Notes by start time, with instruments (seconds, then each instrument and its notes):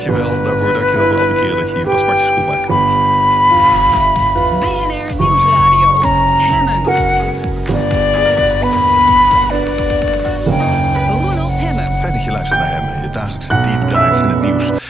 Already playing: grand piano D4 F#4 B4, flute D5
0.09 grand piano G1, flute B4
0.96 grand piano E4
1.86 grand piano G4 B4, flute G5
2.70 grand piano G1, flute B5
3.51 grand piano F4
4.35 grand piano F4 B4
5.20 grand piano F#1, flute C#6
6.03 grand piano C#4, flute A#5
6.87 grand piano F#4 A#4, flute F#5
7.69 grand piano G1, flute D5
8.61 grand piano B3, flute B5
9.50 grand piano D4 B4, flute D5
10.46 grand piano F#1 A#3 C#4 C#5
10.50 flute G5
11.49 flute F#5
12.52 grand piano G5 G6
13.50 grand piano B1 F#5 F#6
13.82 grand piano F#2
13.95 grand piano E5 E6
14.11 grand piano B3
14.41 grand piano D4
14.69 grand piano B4